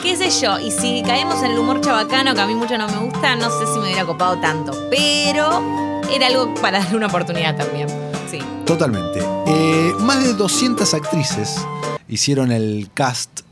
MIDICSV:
0, 0, Header, 1, 8, 480
1, 0, Start_track
1, 0, Key_signature, -2, "minor"
1, 0, Tempo, 526316
1, 1190, Time_signature, 4, 2, 24, 8
1, 10915, End_track
2, 0, Start_track
2, 0, Title_t, "Flute"
2, 0, Program_c, 0, 73
2, 717, Note_on_c, 0, 79, 92
2, 954, Note_on_c, 0, 84, 107
2, 967, Note_off_c, 0, 79, 0
2, 1662, Note_off_c, 0, 84, 0
2, 1668, Note_on_c, 0, 86, 108
2, 1891, Note_off_c, 0, 86, 0
2, 1907, Note_on_c, 0, 84, 96
2, 2130, Note_off_c, 0, 84, 0
2, 2145, Note_on_c, 0, 82, 104
2, 2383, Note_on_c, 0, 81, 92
2, 2397, Note_off_c, 0, 82, 0
2, 2625, Note_on_c, 0, 79, 91
2, 2639, Note_off_c, 0, 81, 0
2, 2866, Note_on_c, 0, 84, 93
2, 2879, Note_off_c, 0, 79, 0
2, 3098, Note_off_c, 0, 84, 0
2, 3103, Note_on_c, 0, 86, 105
2, 3584, Note_on_c, 0, 84, 93
2, 3598, Note_off_c, 0, 86, 0
2, 3818, Note_off_c, 0, 84, 0
2, 3823, Note_on_c, 0, 82, 88
2, 4266, Note_off_c, 0, 82, 0
2, 4557, Note_on_c, 0, 79, 82
2, 4774, Note_off_c, 0, 79, 0
2, 4799, Note_on_c, 0, 82, 98
2, 5474, Note_off_c, 0, 82, 0
2, 5513, Note_on_c, 0, 84, 109
2, 5752, Note_on_c, 0, 82, 98
2, 5765, Note_off_c, 0, 84, 0
2, 5993, Note_on_c, 0, 81, 91
2, 6007, Note_off_c, 0, 82, 0
2, 6228, Note_off_c, 0, 81, 0
2, 6233, Note_on_c, 0, 79, 81
2, 6674, Note_off_c, 0, 79, 0
2, 8411, Note_on_c, 0, 82, 93
2, 8645, Note_on_c, 0, 86, 104
2, 8659, Note_off_c, 0, 82, 0
2, 9355, Note_off_c, 0, 86, 0
2, 9362, Note_on_c, 0, 87, 108
2, 9605, Note_on_c, 0, 86, 105
2, 9619, Note_off_c, 0, 87, 0
2, 9838, Note_on_c, 0, 84, 96
2, 9852, Note_off_c, 0, 86, 0
2, 10072, Note_off_c, 0, 84, 0
2, 10086, Note_on_c, 0, 81, 83
2, 10320, Note_on_c, 0, 79, 89
2, 10334, Note_off_c, 0, 81, 0
2, 10550, Note_on_c, 0, 84, 110
2, 10564, Note_off_c, 0, 79, 0
2, 10915, Note_off_c, 0, 84, 0
2, 10915, End_track
3, 0, Start_track
3, 0, Title_t, "Nylon-string guitar"
3, 0, Program_c, 1, 24
3, 0, Note_on_c, 1, 78, 104
3, 222, Note_off_c, 1, 78, 0
3, 225, Note_on_c, 1, 79, 88
3, 563, Note_off_c, 1, 79, 0
3, 6703, Note_on_c, 1, 75, 78
3, 6942, Note_off_c, 1, 75, 0
3, 6946, Note_on_c, 1, 74, 87
3, 7191, Note_off_c, 1, 74, 0
3, 7192, Note_on_c, 1, 78, 87
3, 7413, Note_off_c, 1, 78, 0
3, 7424, Note_on_c, 1, 78, 98
3, 7905, Note_off_c, 1, 78, 0
3, 7909, Note_on_c, 1, 79, 100
3, 8241, Note_off_c, 1, 79, 0
3, 10915, End_track
4, 0, Start_track
4, 0, Title_t, "Cuban tres"
4, 0, Program_c, 2, 25
4, 0, Note_on_c, 2, 70, 85
4, 457, Note_off_c, 2, 70, 0
4, 472, Note_on_c, 2, 74, 78
4, 937, Note_off_c, 2, 74, 0
4, 950, Note_on_c, 2, 67, 81
4, 1415, Note_off_c, 2, 67, 0
4, 1427, Note_on_c, 2, 74, 77
4, 1893, Note_off_c, 2, 74, 0
4, 1909, Note_on_c, 2, 69, 79
4, 2374, Note_off_c, 2, 69, 0
4, 2385, Note_on_c, 2, 75, 72
4, 2618, Note_off_c, 2, 75, 0
4, 2626, Note_on_c, 2, 69, 66
4, 3091, Note_off_c, 2, 69, 0
4, 3100, Note_on_c, 2, 62, 78
4, 3568, Note_off_c, 2, 62, 0
4, 3586, Note_on_c, 2, 66, 65
4, 3818, Note_off_c, 2, 66, 0
4, 3824, Note_on_c, 2, 70, 82
4, 4289, Note_off_c, 2, 70, 0
4, 4305, Note_on_c, 2, 74, 72
4, 4769, Note_off_c, 2, 74, 0
4, 4779, Note_on_c, 2, 67, 75
4, 5246, Note_off_c, 2, 67, 0
4, 5264, Note_on_c, 2, 74, 73
4, 5729, Note_off_c, 2, 74, 0
4, 5743, Note_on_c, 2, 69, 80
4, 6208, Note_off_c, 2, 69, 0
4, 6220, Note_on_c, 2, 75, 68
4, 6454, Note_off_c, 2, 75, 0
4, 6465, Note_on_c, 2, 69, 70
4, 6929, Note_off_c, 2, 69, 0
4, 6941, Note_on_c, 2, 62, 85
4, 7408, Note_off_c, 2, 62, 0
4, 7423, Note_on_c, 2, 66, 72
4, 7656, Note_off_c, 2, 66, 0
4, 7665, Note_on_c, 2, 70, 79
4, 8130, Note_off_c, 2, 70, 0
4, 8147, Note_on_c, 2, 74, 75
4, 8611, Note_off_c, 2, 74, 0
4, 8629, Note_on_c, 2, 67, 84
4, 9093, Note_off_c, 2, 67, 0
4, 9113, Note_on_c, 2, 74, 77
4, 9575, Note_off_c, 2, 74, 0
4, 9592, Note_on_c, 2, 69, 82
4, 10055, Note_off_c, 2, 69, 0
4, 10070, Note_on_c, 2, 75, 77
4, 10302, Note_off_c, 2, 75, 0
4, 10310, Note_on_c, 2, 69, 67
4, 10775, Note_off_c, 2, 69, 0
4, 10787, Note_on_c, 2, 62, 81
4, 10915, Note_off_c, 2, 62, 0
4, 10915, End_track
5, 0, Start_track
5, 0, Title_t, "Steel-string acoustic guitar"
5, 0, Program_c, 3, 25
5, 0, Note_on_c, 3, 60, 61
5, 0, Note_on_c, 3, 66, 78
5, 2, Note_on_c, 3, 57, 56
5, 221, Note_off_c, 3, 66, 0
5, 225, Note_off_c, 3, 60, 0
5, 227, Note_off_c, 3, 57, 0
5, 707, Note_on_c, 3, 55, 53
5, 714, Note_on_c, 3, 58, 57
5, 718, Note_on_c, 3, 62, 53
5, 719, Note_on_c, 3, 67, 62
5, 1178, Note_off_c, 3, 55, 0
5, 1182, Note_off_c, 3, 58, 0
5, 1184, Note_off_c, 3, 62, 0
5, 1185, Note_off_c, 3, 67, 0
5, 1186, Note_on_c, 3, 50, 77
5, 1191, Note_on_c, 3, 55, 90
5, 1194, Note_on_c, 3, 58, 81
5, 1196, Note_on_c, 3, 62, 80
5, 1197, Note_on_c, 3, 67, 79
5, 1417, Note_off_c, 3, 67, 0
5, 1418, Note_off_c, 3, 50, 0
5, 1420, Note_off_c, 3, 55, 0
5, 1422, Note_off_c, 3, 58, 0
5, 1423, Note_off_c, 3, 62, 0
5, 1428, Note_on_c, 3, 67, 77
5, 1433, Note_on_c, 3, 62, 73
5, 1438, Note_on_c, 3, 58, 65
5, 1442, Note_on_c, 3, 55, 69
5, 1898, Note_off_c, 3, 67, 0
5, 1901, Note_off_c, 3, 62, 0
5, 1903, Note_off_c, 3, 58, 0
5, 1905, Note_off_c, 3, 55, 0
5, 1908, Note_on_c, 3, 67, 80
5, 1913, Note_on_c, 3, 62, 74
5, 1916, Note_on_c, 3, 58, 70
5, 1921, Note_on_c, 3, 55, 56
5, 2138, Note_off_c, 3, 67, 0
5, 2140, Note_off_c, 3, 55, 0
5, 2141, Note_off_c, 3, 62, 0
5, 2142, Note_off_c, 3, 58, 0
5, 2629, Note_on_c, 3, 55, 52
5, 2634, Note_on_c, 3, 60, 67
5, 3098, Note_off_c, 3, 55, 0
5, 3100, Note_off_c, 3, 60, 0
5, 3107, Note_on_c, 3, 50, 77
5, 3111, Note_on_c, 3, 57, 82
5, 3114, Note_on_c, 3, 60, 82
5, 3120, Note_on_c, 3, 66, 85
5, 3329, Note_off_c, 3, 66, 0
5, 3336, Note_off_c, 3, 50, 0
5, 3337, Note_off_c, 3, 60, 0
5, 3338, Note_off_c, 3, 57, 0
5, 3340, Note_on_c, 3, 66, 72
5, 3347, Note_on_c, 3, 60, 63
5, 3354, Note_on_c, 3, 57, 59
5, 3810, Note_off_c, 3, 66, 0
5, 3816, Note_off_c, 3, 60, 0
5, 3820, Note_off_c, 3, 57, 0
5, 3821, Note_on_c, 3, 66, 76
5, 3827, Note_on_c, 3, 60, 68
5, 3833, Note_on_c, 3, 57, 64
5, 4053, Note_off_c, 3, 66, 0
5, 4056, Note_off_c, 3, 60, 0
5, 4057, Note_off_c, 3, 57, 0
5, 4547, Note_on_c, 3, 55, 52
5, 4549, Note_on_c, 3, 58, 56
5, 4551, Note_on_c, 3, 62, 56
5, 4559, Note_on_c, 3, 67, 58
5, 5009, Note_off_c, 3, 55, 0
5, 5014, Note_off_c, 3, 58, 0
5, 5017, Note_off_c, 3, 62, 0
5, 5018, Note_on_c, 3, 50, 78
5, 5020, Note_on_c, 3, 55, 76
5, 5021, Note_off_c, 3, 67, 0
5, 5025, Note_on_c, 3, 58, 81
5, 5027, Note_on_c, 3, 62, 84
5, 5031, Note_on_c, 3, 67, 84
5, 5244, Note_off_c, 3, 67, 0
5, 5250, Note_off_c, 3, 50, 0
5, 5250, Note_off_c, 3, 62, 0
5, 5252, Note_off_c, 3, 55, 0
5, 5254, Note_off_c, 3, 58, 0
5, 5255, Note_on_c, 3, 67, 68
5, 5261, Note_on_c, 3, 62, 68
5, 5267, Note_on_c, 3, 55, 55
5, 5267, Note_on_c, 3, 58, 64
5, 5720, Note_off_c, 3, 67, 0
5, 5728, Note_off_c, 3, 62, 0
5, 5731, Note_off_c, 3, 58, 0
5, 5731, Note_on_c, 3, 67, 73
5, 5733, Note_off_c, 3, 55, 0
5, 5739, Note_on_c, 3, 62, 73
5, 5742, Note_on_c, 3, 58, 59
5, 5744, Note_on_c, 3, 55, 64
5, 5967, Note_off_c, 3, 67, 0
5, 5971, Note_off_c, 3, 62, 0
5, 5973, Note_off_c, 3, 58, 0
5, 5974, Note_off_c, 3, 55, 0
5, 6465, Note_on_c, 3, 55, 58
5, 6473, Note_on_c, 3, 60, 63
5, 6934, Note_off_c, 3, 55, 0
5, 6935, Note_off_c, 3, 60, 0
5, 6939, Note_on_c, 3, 50, 70
5, 6941, Note_on_c, 3, 57, 86
5, 6946, Note_on_c, 3, 60, 85
5, 6951, Note_on_c, 3, 66, 87
5, 7170, Note_off_c, 3, 66, 0
5, 7171, Note_off_c, 3, 50, 0
5, 7172, Note_off_c, 3, 57, 0
5, 7175, Note_off_c, 3, 60, 0
5, 7181, Note_on_c, 3, 66, 68
5, 7189, Note_on_c, 3, 60, 71
5, 7195, Note_on_c, 3, 57, 63
5, 7649, Note_off_c, 3, 66, 0
5, 7656, Note_off_c, 3, 60, 0
5, 7660, Note_off_c, 3, 57, 0
5, 7660, Note_on_c, 3, 66, 71
5, 7668, Note_on_c, 3, 60, 68
5, 7676, Note_on_c, 3, 57, 63
5, 7892, Note_off_c, 3, 66, 0
5, 7896, Note_off_c, 3, 60, 0
5, 7898, Note_off_c, 3, 57, 0
5, 8383, Note_on_c, 3, 55, 57
5, 8389, Note_on_c, 3, 58, 56
5, 8393, Note_on_c, 3, 62, 62
5, 8400, Note_on_c, 3, 67, 64
5, 8854, Note_off_c, 3, 55, 0
5, 8857, Note_off_c, 3, 58, 0
5, 8859, Note_off_c, 3, 62, 0
5, 8862, Note_off_c, 3, 67, 0
5, 8868, Note_on_c, 3, 50, 83
5, 8875, Note_on_c, 3, 55, 78
5, 8875, Note_on_c, 3, 58, 85
5, 8877, Note_on_c, 3, 62, 77
5, 8881, Note_on_c, 3, 67, 85
5, 9095, Note_off_c, 3, 67, 0
5, 9097, Note_off_c, 3, 50, 0
5, 9100, Note_off_c, 3, 55, 0
5, 9100, Note_off_c, 3, 58, 0
5, 9101, Note_off_c, 3, 62, 0
5, 9106, Note_on_c, 3, 67, 78
5, 9113, Note_on_c, 3, 62, 80
5, 9116, Note_on_c, 3, 58, 62
5, 9119, Note_on_c, 3, 55, 59
5, 9576, Note_off_c, 3, 67, 0
5, 9580, Note_off_c, 3, 62, 0
5, 9581, Note_off_c, 3, 58, 0
5, 9583, Note_off_c, 3, 55, 0
5, 9588, Note_on_c, 3, 67, 72
5, 9593, Note_on_c, 3, 62, 73
5, 9597, Note_on_c, 3, 58, 70
5, 9601, Note_on_c, 3, 55, 60
5, 9817, Note_off_c, 3, 67, 0
5, 9820, Note_off_c, 3, 62, 0
5, 9821, Note_off_c, 3, 55, 0
5, 9822, Note_off_c, 3, 58, 0
5, 10313, Note_on_c, 3, 55, 57
5, 10318, Note_on_c, 3, 60, 58
5, 10781, Note_off_c, 3, 55, 0
5, 10784, Note_off_c, 3, 60, 0
5, 10786, Note_on_c, 3, 50, 80
5, 10791, Note_on_c, 3, 57, 85
5, 10794, Note_on_c, 3, 60, 86
5, 10799, Note_on_c, 3, 66, 80
5, 10915, Note_off_c, 3, 50, 0
5, 10915, Note_off_c, 3, 57, 0
5, 10915, Note_off_c, 3, 60, 0
5, 10915, Note_off_c, 3, 66, 0
5, 10915, End_track
6, 0, Start_track
6, 0, Title_t, "Bass clarinet"
6, 0, Program_c, 4, 71
6, 0, Note_on_c, 4, 43, 88
6, 674, Note_off_c, 4, 43, 0
6, 714, Note_on_c, 4, 43, 102
6, 1850, Note_off_c, 4, 43, 0
6, 1911, Note_on_c, 4, 45, 90
6, 2352, Note_off_c, 4, 45, 0
6, 2628, Note_on_c, 4, 50, 100
6, 3765, Note_off_c, 4, 50, 0
6, 3825, Note_on_c, 4, 43, 88
6, 4507, Note_off_c, 4, 43, 0
6, 4543, Note_on_c, 4, 43, 95
6, 5682, Note_off_c, 4, 43, 0
6, 5741, Note_on_c, 4, 45, 91
6, 6184, Note_off_c, 4, 45, 0
6, 6462, Note_on_c, 4, 50, 93
6, 7602, Note_off_c, 4, 50, 0
6, 7663, Note_on_c, 4, 43, 93
6, 8347, Note_off_c, 4, 43, 0
6, 8385, Note_on_c, 4, 43, 102
6, 9526, Note_off_c, 4, 43, 0
6, 9582, Note_on_c, 4, 45, 88
6, 10027, Note_off_c, 4, 45, 0
6, 10305, Note_on_c, 4, 50, 93
6, 10915, Note_off_c, 4, 50, 0
6, 10915, End_track
7, 0, Start_track
7, 0, Title_t, "Muted steel-string acoustic guitar strokes"
7, 230, Note_on_c, 9, 29, 55
7, 321, Note_off_c, 9, 29, 0
7, 2148, Note_on_c, 9, 29, 64
7, 2239, Note_off_c, 9, 29, 0
7, 4060, Note_on_c, 9, 29, 59
7, 4151, Note_off_c, 9, 29, 0
7, 5980, Note_on_c, 9, 29, 56
7, 6071, Note_off_c, 9, 29, 0
7, 7898, Note_on_c, 9, 29, 71
7, 7989, Note_off_c, 9, 29, 0
7, 9828, Note_on_c, 9, 29, 61
7, 9919, Note_off_c, 9, 29, 0
7, 10915, End_track
8, 0, Start_track
8, 0, Title_t, "Drums"
8, 0, Note_on_c, 9, 70, 30
8, 90, Note_off_c, 9, 70, 0
8, 230, Note_on_c, 9, 56, 100
8, 230, Note_on_c, 9, 63, 34
8, 237, Note_on_c, 9, 70, 75
8, 321, Note_off_c, 9, 56, 0
8, 321, Note_off_c, 9, 63, 0
8, 328, Note_off_c, 9, 70, 0
8, 468, Note_on_c, 9, 63, 37
8, 559, Note_off_c, 9, 63, 0
8, 709, Note_on_c, 9, 56, 76
8, 709, Note_on_c, 9, 63, 90
8, 715, Note_on_c, 9, 70, 67
8, 801, Note_off_c, 9, 56, 0
8, 801, Note_off_c, 9, 63, 0
8, 806, Note_off_c, 9, 70, 0
8, 951, Note_on_c, 9, 63, 81
8, 958, Note_on_c, 9, 70, 31
8, 1042, Note_off_c, 9, 63, 0
8, 1049, Note_off_c, 9, 70, 0
8, 1188, Note_on_c, 9, 63, 39
8, 1190, Note_on_c, 9, 56, 106
8, 1193, Note_on_c, 9, 70, 70
8, 1279, Note_off_c, 9, 63, 0
8, 1281, Note_off_c, 9, 56, 0
8, 1284, Note_off_c, 9, 70, 0
8, 1429, Note_on_c, 9, 63, 36
8, 1520, Note_off_c, 9, 63, 0
8, 1668, Note_on_c, 9, 63, 89
8, 1670, Note_on_c, 9, 56, 71
8, 1672, Note_on_c, 9, 70, 72
8, 1759, Note_off_c, 9, 63, 0
8, 1761, Note_off_c, 9, 56, 0
8, 1763, Note_off_c, 9, 70, 0
8, 1906, Note_on_c, 9, 63, 34
8, 1911, Note_on_c, 9, 70, 30
8, 1998, Note_off_c, 9, 63, 0
8, 2003, Note_off_c, 9, 70, 0
8, 2145, Note_on_c, 9, 63, 33
8, 2146, Note_on_c, 9, 56, 102
8, 2150, Note_on_c, 9, 70, 73
8, 2237, Note_off_c, 9, 56, 0
8, 2237, Note_off_c, 9, 63, 0
8, 2241, Note_off_c, 9, 70, 0
8, 2390, Note_on_c, 9, 56, 68
8, 2390, Note_on_c, 9, 63, 37
8, 2481, Note_off_c, 9, 56, 0
8, 2482, Note_off_c, 9, 63, 0
8, 2628, Note_on_c, 9, 56, 69
8, 2629, Note_on_c, 9, 70, 71
8, 2630, Note_on_c, 9, 63, 88
8, 2720, Note_off_c, 9, 56, 0
8, 2720, Note_off_c, 9, 70, 0
8, 2721, Note_off_c, 9, 63, 0
8, 2864, Note_on_c, 9, 56, 69
8, 2867, Note_on_c, 9, 70, 33
8, 2872, Note_on_c, 9, 63, 82
8, 2955, Note_off_c, 9, 56, 0
8, 2958, Note_off_c, 9, 70, 0
8, 2963, Note_off_c, 9, 63, 0
8, 3104, Note_on_c, 9, 56, 102
8, 3106, Note_on_c, 9, 70, 74
8, 3110, Note_on_c, 9, 63, 38
8, 3195, Note_off_c, 9, 56, 0
8, 3198, Note_off_c, 9, 70, 0
8, 3201, Note_off_c, 9, 63, 0
8, 3345, Note_on_c, 9, 70, 63
8, 3346, Note_on_c, 9, 63, 36
8, 3437, Note_off_c, 9, 70, 0
8, 3438, Note_off_c, 9, 63, 0
8, 3583, Note_on_c, 9, 63, 86
8, 3585, Note_on_c, 9, 56, 75
8, 3587, Note_on_c, 9, 70, 72
8, 3674, Note_off_c, 9, 63, 0
8, 3676, Note_off_c, 9, 56, 0
8, 3678, Note_off_c, 9, 70, 0
8, 3822, Note_on_c, 9, 63, 35
8, 3826, Note_on_c, 9, 56, 73
8, 3828, Note_on_c, 9, 70, 29
8, 3914, Note_off_c, 9, 63, 0
8, 3917, Note_off_c, 9, 56, 0
8, 3920, Note_off_c, 9, 70, 0
8, 4060, Note_on_c, 9, 56, 98
8, 4065, Note_on_c, 9, 63, 34
8, 4067, Note_on_c, 9, 70, 77
8, 4152, Note_off_c, 9, 56, 0
8, 4156, Note_off_c, 9, 63, 0
8, 4158, Note_off_c, 9, 70, 0
8, 4302, Note_on_c, 9, 63, 34
8, 4308, Note_on_c, 9, 70, 58
8, 4394, Note_off_c, 9, 63, 0
8, 4399, Note_off_c, 9, 70, 0
8, 4538, Note_on_c, 9, 63, 85
8, 4542, Note_on_c, 9, 56, 67
8, 4551, Note_on_c, 9, 70, 68
8, 4629, Note_off_c, 9, 63, 0
8, 4633, Note_off_c, 9, 56, 0
8, 4642, Note_off_c, 9, 70, 0
8, 4782, Note_on_c, 9, 63, 81
8, 4790, Note_on_c, 9, 70, 30
8, 4873, Note_off_c, 9, 63, 0
8, 4881, Note_off_c, 9, 70, 0
8, 5022, Note_on_c, 9, 56, 114
8, 5024, Note_on_c, 9, 63, 36
8, 5028, Note_on_c, 9, 70, 70
8, 5114, Note_off_c, 9, 56, 0
8, 5116, Note_off_c, 9, 63, 0
8, 5119, Note_off_c, 9, 70, 0
8, 5267, Note_on_c, 9, 63, 36
8, 5358, Note_off_c, 9, 63, 0
8, 5498, Note_on_c, 9, 56, 75
8, 5502, Note_on_c, 9, 63, 90
8, 5508, Note_on_c, 9, 70, 69
8, 5589, Note_off_c, 9, 56, 0
8, 5593, Note_off_c, 9, 63, 0
8, 5599, Note_off_c, 9, 70, 0
8, 5745, Note_on_c, 9, 63, 33
8, 5746, Note_on_c, 9, 70, 32
8, 5836, Note_off_c, 9, 63, 0
8, 5837, Note_off_c, 9, 70, 0
8, 5982, Note_on_c, 9, 56, 104
8, 5982, Note_on_c, 9, 63, 34
8, 5985, Note_on_c, 9, 70, 74
8, 6073, Note_off_c, 9, 56, 0
8, 6073, Note_off_c, 9, 63, 0
8, 6076, Note_off_c, 9, 70, 0
8, 6218, Note_on_c, 9, 56, 70
8, 6224, Note_on_c, 9, 63, 35
8, 6309, Note_off_c, 9, 56, 0
8, 6316, Note_off_c, 9, 63, 0
8, 6462, Note_on_c, 9, 56, 73
8, 6466, Note_on_c, 9, 63, 81
8, 6466, Note_on_c, 9, 70, 67
8, 6554, Note_off_c, 9, 56, 0
8, 6557, Note_off_c, 9, 63, 0
8, 6557, Note_off_c, 9, 70, 0
8, 6702, Note_on_c, 9, 63, 79
8, 6703, Note_on_c, 9, 56, 67
8, 6710, Note_on_c, 9, 70, 31
8, 6793, Note_off_c, 9, 63, 0
8, 6794, Note_off_c, 9, 56, 0
8, 6801, Note_off_c, 9, 70, 0
8, 6941, Note_on_c, 9, 56, 109
8, 6944, Note_on_c, 9, 63, 37
8, 6947, Note_on_c, 9, 70, 75
8, 7032, Note_off_c, 9, 56, 0
8, 7035, Note_off_c, 9, 63, 0
8, 7038, Note_off_c, 9, 70, 0
8, 7181, Note_on_c, 9, 63, 37
8, 7187, Note_on_c, 9, 70, 61
8, 7272, Note_off_c, 9, 63, 0
8, 7278, Note_off_c, 9, 70, 0
8, 7417, Note_on_c, 9, 63, 88
8, 7421, Note_on_c, 9, 56, 73
8, 7430, Note_on_c, 9, 70, 69
8, 7508, Note_off_c, 9, 63, 0
8, 7512, Note_off_c, 9, 56, 0
8, 7521, Note_off_c, 9, 70, 0
8, 7658, Note_on_c, 9, 63, 33
8, 7660, Note_on_c, 9, 56, 67
8, 7669, Note_on_c, 9, 70, 29
8, 7749, Note_off_c, 9, 63, 0
8, 7751, Note_off_c, 9, 56, 0
8, 7760, Note_off_c, 9, 70, 0
8, 7900, Note_on_c, 9, 63, 34
8, 7903, Note_on_c, 9, 56, 107
8, 7911, Note_on_c, 9, 70, 80
8, 7991, Note_off_c, 9, 63, 0
8, 7995, Note_off_c, 9, 56, 0
8, 8002, Note_off_c, 9, 70, 0
8, 8140, Note_on_c, 9, 63, 38
8, 8232, Note_off_c, 9, 63, 0
8, 8378, Note_on_c, 9, 63, 86
8, 8386, Note_on_c, 9, 56, 70
8, 8391, Note_on_c, 9, 70, 69
8, 8470, Note_off_c, 9, 63, 0
8, 8477, Note_off_c, 9, 56, 0
8, 8482, Note_off_c, 9, 70, 0
8, 8621, Note_on_c, 9, 63, 82
8, 8635, Note_on_c, 9, 70, 30
8, 8712, Note_off_c, 9, 63, 0
8, 8726, Note_off_c, 9, 70, 0
8, 8860, Note_on_c, 9, 63, 36
8, 8865, Note_on_c, 9, 56, 113
8, 8870, Note_on_c, 9, 70, 70
8, 8951, Note_off_c, 9, 63, 0
8, 8956, Note_off_c, 9, 56, 0
8, 8961, Note_off_c, 9, 70, 0
8, 9104, Note_on_c, 9, 63, 38
8, 9107, Note_on_c, 9, 70, 68
8, 9195, Note_off_c, 9, 63, 0
8, 9199, Note_off_c, 9, 70, 0
8, 9342, Note_on_c, 9, 63, 94
8, 9348, Note_on_c, 9, 56, 72
8, 9352, Note_on_c, 9, 70, 68
8, 9433, Note_off_c, 9, 63, 0
8, 9439, Note_off_c, 9, 56, 0
8, 9444, Note_off_c, 9, 70, 0
8, 9584, Note_on_c, 9, 63, 36
8, 9594, Note_on_c, 9, 70, 31
8, 9675, Note_off_c, 9, 63, 0
8, 9685, Note_off_c, 9, 70, 0
8, 9823, Note_on_c, 9, 63, 35
8, 9826, Note_on_c, 9, 56, 101
8, 9833, Note_on_c, 9, 70, 76
8, 9914, Note_off_c, 9, 63, 0
8, 9917, Note_off_c, 9, 56, 0
8, 9924, Note_off_c, 9, 70, 0
8, 10062, Note_on_c, 9, 63, 36
8, 10069, Note_on_c, 9, 56, 69
8, 10071, Note_on_c, 9, 70, 60
8, 10154, Note_off_c, 9, 63, 0
8, 10160, Note_off_c, 9, 56, 0
8, 10162, Note_off_c, 9, 70, 0
8, 10307, Note_on_c, 9, 63, 84
8, 10308, Note_on_c, 9, 56, 78
8, 10314, Note_on_c, 9, 70, 70
8, 10398, Note_off_c, 9, 63, 0
8, 10399, Note_off_c, 9, 56, 0
8, 10405, Note_off_c, 9, 70, 0
8, 10540, Note_on_c, 9, 63, 79
8, 10547, Note_on_c, 9, 56, 66
8, 10553, Note_on_c, 9, 70, 29
8, 10631, Note_off_c, 9, 63, 0
8, 10639, Note_off_c, 9, 56, 0
8, 10645, Note_off_c, 9, 70, 0
8, 10782, Note_on_c, 9, 63, 37
8, 10787, Note_on_c, 9, 56, 106
8, 10794, Note_on_c, 9, 70, 77
8, 10873, Note_off_c, 9, 63, 0
8, 10878, Note_off_c, 9, 56, 0
8, 10885, Note_off_c, 9, 70, 0
8, 10915, End_track
0, 0, End_of_file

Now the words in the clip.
¿Qué sé yo? Y si caemos en el humor chabacano, que a mí mucho no me gusta, no sé si me hubiera copado tanto. Pero era algo para darle una oportunidad también. Sí. Totalmente. Eh, más de 200 actrices hicieron el cast.